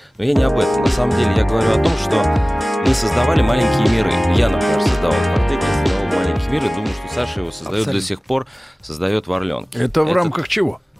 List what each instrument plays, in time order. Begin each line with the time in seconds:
0.35 clean electric guitar G#3 A#3 D#4 G4, grand piano G#3 D#4 G4 A#4, string machine G#3 D#5 G5 A#5, kick
0.49 closed hi-hat
0.60 clean electric guitar G#3 A#3 D#4 G4, open hi-hat
0.74 closed hi-hat
0.85 clean electric guitar G#3 A#3 D#4 G4, kick, snare
1.10 fingered electric bass F2, clean electric guitar G#3 A#3 D#4 G4, open hi-hat
1.23 clean electric guitar A#3 D#4 G4, closed hi-hat
1.35 fingered electric bass G2, clean electric guitar F3 D4 G4, grand piano G3 D4 F4 A#4, string machine G4 F5, kick
1.48 clean electric guitar A#3 D4 G4, closed hi-hat
1.60 fingered electric bass G1, clean electric guitar F3 A#3 D4 G4, open hi-hat
1.74 fingered electric bass D2, closed hi-hat
1.85 clean electric guitar F3 A#3 D4 G4, kick, snare
1.99 fingered electric bass G2, closed hi-hat
2.10 grand piano G#3 C#4 D#4 A#4, clean electric guitar A#3 C#4 G#4, string machine G#4 D#5 C#6, open hi-hat
2.24 fingered electric bass D#2, closed hi-hat
2.35 clean electric guitar A#3 C#4 G#4, kick
2.49 closed hi-hat
2.60 clean electric guitar A#3 C#4 G#4, open hi-hat
2.74 closed hi-hat
2.85 clean electric guitar A#3 C#4 G#4, kick, snare
3.10 fingered electric bass D#2, clean electric guitar A#3 C#4 G#4, open hi-hat
3.23 clean electric guitar C#4 G#4, closed hi-hat
3.35 fingered electric bass C#2, grand piano F3 D#4 C5, clean electric guitar F3 C4 D#4 G#4, string machine F4 C6, kick
3.48 fingered electric bass C#3, clean electric guitar C4 D#4 G#4, closed hi-hat
3.60 fingered electric bass C#2, clean electric guitar F3 C4 D#4 G#4, open hi-hat
3.74 fingered electric bass C#3, closed hi-hat
3.86 clean electric guitar F3 C4 D#4 G#4, kick, snare
3.99 fingered electric bass G#2, closed hi-hat
4.10 fingered electric bass F2, clean electric guitar F3 C4 D#4 G#4, open hi-hat
4.24 fingered electric bass F2, closed hi-hat
4.35 grand piano G#3 D#4 G4 A#4, clean electric guitar G#3 A#3 D#4 G4, string machine G#3 G5 A#5, kick
4.49 closed hi-hat
4.60 clean electric guitar G#3 A#3 D#4 G4, open hi-hat
4.74 closed hi-hat
4.86 clean electric guitar G#3 A#3 D#4 G4, kick, snare
5.10 fingered electric bass F2, clean electric guitar G#3 A#3 D#4 G4, open hi-hat
5.23 clean electric guitar A#3 D#4 G4, closed hi-hat
5.35 clean electric guitar F3 A#3 D4 G4, grand piano G3 D4 F4 A#4, string machine G4 F5, kick
5.48 clean electric guitar A#3 D4 G4, closed hi-hat
5.60 fingered electric bass G1, clean electric guitar F3 A#3 D4 G4, open hi-hat
5.74 fingered electric bass D2, closed hi-hat
5.86 clean electric guitar F3 A#3 D4 G4, kick, snare
5.99 fingered electric bass G2, closed hi-hat
6.10 grand piano G#3 C#4 D#4 A#4, clean electric guitar A#3 C#4 G#4, string machine G#4 D#5 C#6, open hi-hat
6.24 fingered electric bass D#2, closed hi-hat
6.35 clean electric guitar A#3 C#4 G#4, kick
6.49 closed hi-hat
6.60 clean electric guitar A#3 C#4 G#4, open hi-hat
6.74 closed hi-hat
6.85 clean electric guitar A#3 C#4 G#4, kick, snare
7.10 fingered electric bass D#2, clean electric guitar A#3 C#4 G#4, open hi-hat
7.23 clean electric guitar C#4 G#4, closed hi-hat
7.35 fingered electric bass C#2, clean electric guitar F3 C4 D#4 G#4, grand piano F3 D#4 C5, string machine F4 C6, kick
7.48 fingered electric bass C#3, clean electric guitar C4 D#4 G#4, closed hi-hat
7.60 fingered electric bass C#2, clean electric guitar F3 C4 D#4 G#4, open hi-hat
7.74 fingered electric bass C#3, closed hi-hat
7.85 clean electric guitar F3 C4 D#4 G#4, kick, snare
7.99 fingered electric bass G#2, closed hi-hat
8.10 fingered electric bass F2, clean electric guitar F3 C4 D#4 G#4, open hi-hat
8.24 fingered electric bass C#2, closed hi-hat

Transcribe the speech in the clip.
Но я не об этом. На самом деле я говорю о том, что мы создавали маленькие миры. Я, например, создавал в Артеке, я создавал маленький мир, и думаю, что Саша его создает Абсолютно. до сих пор, создает в Орленке. Это в Этот рамках чего?